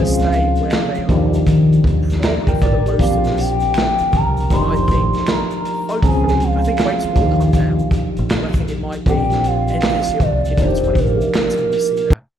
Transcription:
Already playing: fingered electric bass C#2, tine electric piano F3 G#3 C4 C#4 G#4, soft synth lead F5
0.19 snare, closed hi-hat, shaker
0.32 closed hi-hat, shaker
0.55 closed hi-hat, shaker
0.70 finger snap, snare, closed hi-hat, shaker
0.95 muted fingered electric bass stroke, shaker
1.08 fingered electric bass D#2, tine electric piano F3 A#3 D4 D#4 G4, kick, closed hi-hat
1.34 closed hi-hat, shaker
1.47 fingered electric bass D#3, kick, closed hi-hat, shaker
1.73 closed hi-hat, shaker
1.84 fingered electric bass D#2, kick, closed hi-hat
2.10 snare, closed hi-hat, shaker
2.22 tine electric piano D5 A#5, finger snap, snare, closed hi-hat, shaker
2.47 fingered electric bass F2, tine electric piano A#4 G5, kick, closed hi-hat, shaker
2.62 fingered electric bass A1, tine electric piano D5, kick, closed hi-hat, shaker
2.86 tine electric piano G4, closed hi-hat, shaker
2.99 fingered electric bass A#1, tine electric piano F3 A#3 C4 D4 G4, soft synth lead F5, kick, closed hi-hat, shaker
3.24 snare, closed hi-hat, shaker
3.37 soft synth lead G5, closed hi-hat, shaker
3.60 closed hi-hat, shaker
3.74 finger snap, snare, closed hi-hat, shaker
3.99 muted fingered electric bass stroke, closed hi-hat, shaker
4.13 fingered electric bass C2, soft synth lead A#5, kick, closed hi-hat, shaker
4.37 closed hi-hat, shaker
4.50 fingered electric bass F1, tine electric piano F3 A#3 D4 D#4 G4, soft synth lead C6, kick, closed hi-hat, shaker
4.76 closed hi-hat, shaker
4.88 fingered electric bass A1, kick, closed hi-hat, shaker
5.13 snare, closed hi-hat, shaker
5.27 soft synth lead A#5, finger snap, snare, closed hi-hat, shaker
5.51 closed hi-hat, shaker
5.65 closed hi-hat, shaker
5.89 closed hi-hat, shaker
6.02 fingered electric bass C#2, tine electric piano E3 G#3 C4 C#4 G#4, soft synth lead G#5, kick, closed hi-hat, shaker
6.09 tine electric piano F3
6.28 snare, shaker
6.40 soft synth lead F5, closed hi-hat, shaker
6.64 closed hi-hat, shaker
6.77 finger snap, snare, closed hi-hat, shaker
7.01 muted fingered electric bass stroke, closed hi-hat, shaker
7.16 fingered electric bass D#2, tine electric piano F3 A#3 D4 D#4 F4, kick, closed hi-hat, shaker
7.26 tine electric piano G4
7.41 closed hi-hat, shaker
7.53 kick, closed hi-hat, shaker
7.79 shaker
7.91 muted fingered electric bass stroke, kick, closed hi-hat, shaker
8.17 fingered electric bass A#1, closed hi-hat, shaker
8.29 finger snap, snare, closed hi-hat, shaker
8.53 kick, closed hi-hat, shaker
8.68 closed hi-hat, shaker
8.92 closed hi-hat, shaker
9.06 fingered electric bass A#1, tine electric piano F3 A#3 C4 D4 G4, soft synth lead G5, kick, closed hi-hat, shaker
9.30 snare, closed hi-hat, shaker
9.44 soft synth lead F5, closed hi-hat, shaker
9.68 closed hi-hat, shaker
9.81 finger snap, snare, closed hi-hat, shaker
10.06 muted fingered electric bass stroke, closed hi-hat, shaker
10.20 fingered electric bass C2, soft synth lead D5, kick, closed hi-hat, shaker
10.45 closed hi-hat, shaker
10.58 fingered electric bass F1, tine electric piano F3 A#3 D4 D#4, soft synth lead C5, kick, closed hi-hat, shaker
10.62 tine electric piano F4
10.68 tine electric piano G4
10.84 closed hi-hat, shaker
10.95 fingered electric bass A1, soft synth lead A#4, kick, closed hi-hat, shaker
11.21 closed hi-hat, shaker
11.34 finger snap, snare, closed hi-hat, shaker
11.57 closed hi-hat, shaker
11.72 closed hi-hat, shaker
11.97 closed hi-hat, shaker

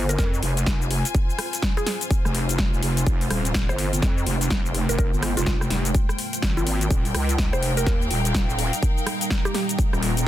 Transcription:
Already playing: wobble bass G1, ambient pad G#3 C4 F4 C5, string section F4 C5 G#5, impact
0.09 synth pluck A#4, closed hi-hat, cabasa
0.18 wobble bass F2, synth pluck A#4, kick, snare, closed hi-hat, cabasa
0.34 cabasa
0.43 wobble bass F1, open hi-hat
0.57 closed hi-hat, cabasa
0.66 wobble bass F1, kick, snare, closed hi-hat, cabasa
0.82 cabasa
0.91 open hi-hat
1.05 closed hi-hat, cabasa
1.15 kick, closed hi-hat, cabasa
1.30 cabasa
1.39 cross-stick, open hi-hat
1.53 closed hi-hat, cabasa
1.62 kick, snare, closed hi-hat, cabasa
1.77 synth pluck G#4, cross-stick, cabasa
1.86 synth pluck G#4, snare, open hi-hat
2.01 closed hi-hat, cabasa
2.11 kick, closed hi-hat, cabasa
2.25 wobble bass F1, cross-stick, cabasa
2.35 open hi-hat
2.49 closed hi-hat, cabasa
2.58 kick, snare, closed hi-hat, cabasa
2.73 wobble bass F1, cabasa
2.83 wobble bass F1, open hi-hat
2.97 closed hi-hat, cabasa
3.07 wobble bass F1, ambient pad A#4, kick, closed hi-hat, cabasa
3.21 open hi-hat, cabasa
3.31 wobble bass D#1, cross-stick, open hi-hat
3.45 closed hi-hat, cabasa
3.54 kick, snare, closed hi-hat, cabasa
3.69 wobble bass G1, synth pluck C5, cross-stick, cabasa
3.79 open hi-hat
3.90 string section G5, closed hi-hat, cabasa
4.02 wobble bass F2, kick, snare, closed hi-hat, cabasa
4.18 cabasa
4.27 wobble bass F1, open hi-hat
4.41 closed hi-hat, cabasa
4.50 wobble bass F1, kick, snare, closed hi-hat, cabasa
4.66 cabasa
4.75 open hi-hat
4.89 wobble bass F1, synth pluck A#4, closed hi-hat, cabasa
4.99 synth pluck A#4, kick, closed hi-hat, cabasa
5.13 wobble bass G1, cabasa
5.23 cross-stick, open hi-hat
5.37 wobble bass F1, synth pluck F4, closed hi-hat, cabasa
5.46 wobble bass F1, synth pluck F4, kick, snare, closed hi-hat, cabasa
5.61 cross-stick, cabasa
5.70 wobble bass F1, snare, open hi-hat
5.85 closed hi-hat, cabasa
5.95 kick, closed hi-hat, cabasa
6.09 cross-stick, cabasa
6.19 open hi-hat
6.33 closed hi-hat, cabasa
6.42 wobble bass G#1, kick, snare, closed hi-hat, cabasa
6.57 synth pluck F4, cabasa
6.67 open hi-hat
6.81 closed hi-hat, cabasa
6.91 wobble bass D#1, ambient pad G3 A#3 D#4, string section D#4, kick, closed hi-hat, cabasa
6.99 string section A#4
7.05 open hi-hat, cabasa
7.15 wobble bass C#2, cross-stick, open hi-hat
7.29 closed hi-hat, cabasa
7.38 kick, snare, closed hi-hat, cabasa
7.43 string section F5
7.53 wobble bass F1, synth pluck C5, cross-stick, cabasa
7.63 open hi-hat
7.77 synth pluck A#4, closed hi-hat, cabasa
7.86 wobble bass D#2, synth pluck A#4, kick, snare, closed hi-hat, cabasa
8.02 cabasa
8.11 wobble bass D#1, open hi-hat
8.25 closed hi-hat, cabasa
8.34 wobble bass D#1, kick, snare, closed hi-hat, cabasa
8.50 cabasa
8.59 open hi-hat
8.73 closed hi-hat, cabasa
8.83 kick, closed hi-hat, cabasa
8.98 cabasa
9.07 cross-stick, open hi-hat
9.21 closed hi-hat, cabasa
9.30 kick, snare, closed hi-hat, cabasa
9.45 synth pluck G4, cross-stick, cabasa
9.54 synth pluck G4, snare, open hi-hat
9.69 closed hi-hat, cabasa
9.79 kick, closed hi-hat, cabasa
9.93 wobble bass D#1, cross-stick, cabasa
10.03 open hi-hat
10.17 closed hi-hat, cabasa

